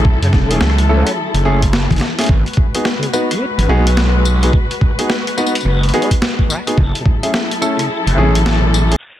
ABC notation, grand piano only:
X:1
M:4/4
L:1/16
Q:"Swing 16ths" 1/4=107
K:G#phr
V:1 name="Grand piano"
z3 [A,CEG] z2 [A,CEA] z3 [A,CEG] z4 [A,CEG] | z3 [B,DFG] z2 [B,DFB] z3 [B,DFG] z4 [B,DFG] | z3 [B,DFG] z2 [B,DFB] z3 [B,DFG] z4 [B,DFG] | z3 [A,CEG] z2 [A,CEA] z3 [A,CEG] z4 [A,CEG] |]